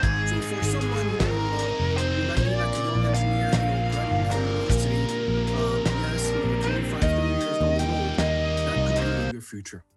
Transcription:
Already playing: G#3 C4 D#4
0.03 G#1 G#2 G#4, kick, closed hi-hat
0.42 closed hi-hat
0.62 G#1
0.81 G#3, closed hi-hat
1.20 G#1 C4 A#4, kick, snare, closed hi-hat
1.59 D#4, closed hi-hat
1.80 F1
1.97 C4 C5, closed hi-hat
2.36 A#1 A#2 A#3 C4 D4 F4 A#4 D5, kick, closed hi-hat
2.75 closed hi-hat
2.95 A#1
3.14 F3 F5, closed hi-hat
3.53 A#1 C4 F5, snare, closed hi-hat
3.91 D4, closed hi-hat
4.11 G1
4.31 C4 A#4, closed hi-hat
4.69 A#1 A#2 G4 A#4, kick, closed hi-hat
5.09 closed hi-hat
5.28 A#1
5.47 F3, closed hi-hat
5.85 A#1 C4 A#4, snare, closed hi-hat
6.23 D4, closed hi-hat
6.44 A#1
6.63 C4 C5, closed hi-hat
7.01 D#2 D#3 G3 D#4 G4 D#5, kick, closed hi-hat
7.41 closed hi-hat
7.60 D#2
7.79 G3 G5, closed hi-hat
8.18 D#2 A#3 D#5, snare, closed hi-hat
8.57 D#4, closed hi-hat
8.76 C2
8.96 A#3 C5, closed hi-hat

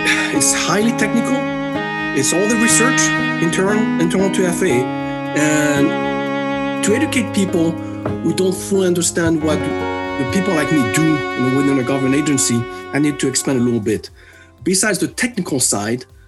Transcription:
Already playing: E2 E3 G#3 C#4 D#4 G#4
0.35 C#4 G#4
0.81 D#3 C#4
1.74 G#3 D#4
2.22 D#4
2.69 D#3
3.18 B3
3.68 G#3 B3
4.18 B3 D#4
4.69 C#3 C#4
5.76 G#3 F4
6.88 G#2
7.48 D#4
8.09 G#3
8.74 F4
9.39 F#2 F#4
9.51 F#3
9.60 C#4
9.70 F#4
9.81 A#4

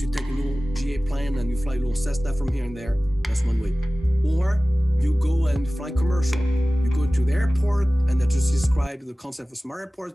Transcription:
Already playing: E1 E3 B3 D4 G4 B4
0.18 finger snap
0.95 E1
2.48 kick
2.87 G1
3.25 B1, finger snap
3.64 E1
4.02 C2
4.46 C4
5.56 kick
5.95 C2
6.33 finger snap
7.10 C2
8.63 C2, kick

